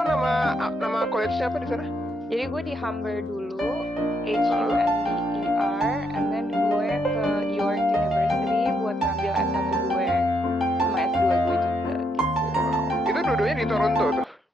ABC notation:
X:1
M:3/4
L:1/8
Q:1/4=166
K:Bb
V:1 name="Grand piano"
e f g e d c | f6- | f4- f z | d2 e2 f g |
f a g2 f g | a2 g2 f e | d c d2 g f | e f g f g2 |
a g a b a g | f3 g a g | f e f2 z2 | c' a b a g a |
g3 f a g |]
V:2 name="Grand piano"
E,,2 [G,CE]4 | F,,2 [F,B,D]4 | F,,2 [F,A,C]4 | B,,,2 [F,B,D]2 [F,B,D]2 |
B,,,2 [F,B,D]2 [F,B,D]2 | G,,,2 [G,B,D]2 [G,B,D]2 | G,,,2 [G,B,D]2 [G,B,D]2 | E,,2 [G,B,C]2 [G,B,C]2 |
=E,,2 [G,B,C]2 [G,B,C]2 | F,,2 [A,CF]2 [A,CF]2 | F,,2 [A,CF]2 [A,CF]2 | E,,2 [A,CF]2 [A,CF]2 |
E,,2 [A,CF]2 [A,CF]2 |]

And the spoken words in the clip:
nama nama college-nya apa di sana? jadi gue di Humber dulu, H U M B E R, and then gue ke York University buat ngambil S1 gue sama S2 gue juga gitu. Oh, itu dua-duanya di Toronto tuh.